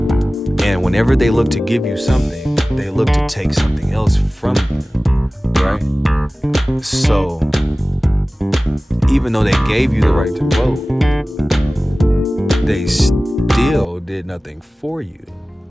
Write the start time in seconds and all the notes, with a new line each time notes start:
Already playing: A#3 D4 F4 A4
0.09 G1, kick, closed hi-hat
0.21 closed hi-hat
0.34 open hi-hat
0.46 G1, closed hi-hat
0.58 kick, snare, clap, closed hi-hat
0.72 closed hi-hat
0.83 A#1, open hi-hat
0.97 closed hi-hat
1.07 C2 A#3 D4 E4 G4, kick, closed hi-hat
1.22 closed hi-hat
1.34 D2 E4 A#4, open hi-hat
1.46 closed hi-hat
1.59 G4 C5
1.84 A4 D5
2.08 D2, kick, closed hi-hat, crash
2.33 open hi-hat
2.45 D3
2.57 kick, snare, clap, closed hi-hat
2.70 C3
2.82 open hi-hat
2.95 C3
3.07 D3, kick, closed hi-hat
3.33 open hi-hat
3.45 D2
3.57 D2, kick, snare, clap, closed hi-hat
3.82 F#1, open hi-hat
4.07 G1, kick, closed hi-hat
4.31 open hi-hat
4.45 G2
4.55 kick, snare, clap, closed hi-hat
4.70 D2
4.80 open hi-hat
4.95 A#1
5.05 C2, kick, closed hi-hat
5.31 open hi-hat
5.44 A#1
5.56 C2, kick, snare, clap, closed hi-hat
5.81 C#2, open hi-hat
6.05 D2, kick, closed hi-hat
6.29 open hi-hat
6.44 D3
6.54 kick, snare, clap, closed hi-hat
6.68 C3
6.79 open hi-hat
6.93 C3
7.04 D3, kick, closed hi-hat
7.29 open hi-hat
7.42 D2
7.54 D2, kick, snare, clap, closed hi-hat
7.78 F#1, open hi-hat
8.03 G1, kick, closed hi-hat
8.28 open hi-hat
8.41 G2
8.53 kick, snare, clap, closed hi-hat
8.66 D2
8.77 open hi-hat
8.91 A#1
9.02 C2, kick, closed hi-hat
9.28 open hi-hat
9.40 A#1
9.52 C2, kick, snare, clap, closed hi-hat
9.77 C#2, open hi-hat
10.01 D2 C4 E4 F4 A4, kick, closed hi-hat
10.27 open hi-hat
10.40 D3
10.51 kick, snare, clap, closed hi-hat
10.65 C3
10.76 open hi-hat
10.90 C3
11.01 D3, kick, closed hi-hat
11.27 open hi-hat
11.39 D2
11.51 D2, kick, snare, clap, closed hi-hat
11.75 F#1, open hi-hat
12.00 G1 A#3 D4 F4 A4, kick, closed hi-hat
12.25 open hi-hat
12.38 G2
12.50 kick, snare, clap, closed hi-hat
12.62 D2
12.74 open hi-hat
12.87 A#1
12.98 C2 A#3 D4 F4 G4, kick, closed hi-hat
13.25 open hi-hat
13.38 A#1
13.50 C2 G5, kick, snare, clap, closed hi-hat
13.74 C#2 D5, open hi-hat